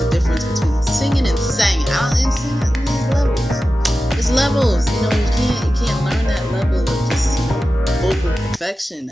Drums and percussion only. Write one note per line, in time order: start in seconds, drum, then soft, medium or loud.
0.12 kick loud
0.12 tambourine medium
0.12 high conga medium
0.37 finger snap medium
0.37 open hi-hat medium
0.50 tambourine soft
0.62 kick loud
0.75 tambourine soft
0.87 open hi-hat loud
0.87 tambourine medium
0.87 high conga medium
1.00 tambourine soft
1.12 kick loud
1.24 tambourine soft
1.24 low conga medium
1.37 open hi-hat medium
1.37 tambourine medium
1.50 tambourine soft
1.50 high conga loud
1.50 low conga medium
1.61 kick loud
1.61 tambourine medium
1.74 tambourine soft
1.87 open hi-hat loud
2.00 tambourine soft
2.11 kick loud
2.11 tambourine soft
2.11 high conga medium
2.36 finger snap medium
2.36 open hi-hat medium
2.36 tambourine medium
2.50 tambourine soft
2.62 kick loud
2.62 tambourine medium
2.75 finger snap medium
2.86 open hi-hat loud
2.86 tambourine medium
2.86 high conga medium
3.00 tambourine soft
3.12 kick loud
3.25 tambourine soft
3.25 low conga medium
3.37 open hi-hat medium
3.37 tambourine medium
3.50 tambourine soft
3.50 high conga medium
3.50 low conga medium
3.62 kick loud
3.62 tambourine medium
3.87 open hi-hat loud
3.87 tambourine medium
4.00 tambourine soft
4.11 kick loud
4.11 snare loud
4.11 tambourine medium
4.11 high conga medium
4.37 open hi-hat medium
4.37 tambourine medium
4.50 tambourine soft
4.61 kick loud
4.61 tambourine soft
4.75 tambourine soft
4.86 open hi-hat loud
4.86 tambourine medium
4.86 high conga medium
5.00 tambourine soft
5.12 kick loud
5.12 snare loud
5.24 tambourine soft
5.24 low conga medium
5.36 open hi-hat medium
5.36 tambourine medium
5.49 tambourine soft
5.49 high conga loud
5.49 low conga medium
5.61 kick loud
5.61 tambourine medium
5.86 open hi-hat loud
5.86 tambourine medium
6.00 tambourine soft
6.11 kick loud
6.11 snare loud
6.11 tambourine soft
6.11 high conga medium
6.37 finger snap medium
6.37 open hi-hat medium
6.37 tambourine medium
6.50 tambourine soft
6.61 kick loud
6.61 tambourine soft
6.74 tambourine soft
6.87 open hi-hat loud
6.87 tambourine medium
6.87 high conga medium
7.00 tambourine soft
7.11 kick loud
7.11 snare loud
7.25 tambourine soft
7.25 low conga medium
7.37 open hi-hat medium
7.37 tambourine medium
7.49 tambourine soft
7.49 high conga medium
7.49 low conga medium
7.62 kick loud
7.62 tambourine medium
7.87 open hi-hat loud
7.87 tambourine loud
8.00 tambourine soft
8.11 kick loud
8.11 snare loud
8.11 tambourine soft
8.11 high conga medium
8.36 finger snap medium
8.36 open hi-hat medium
8.36 tambourine loud
8.50 tambourine soft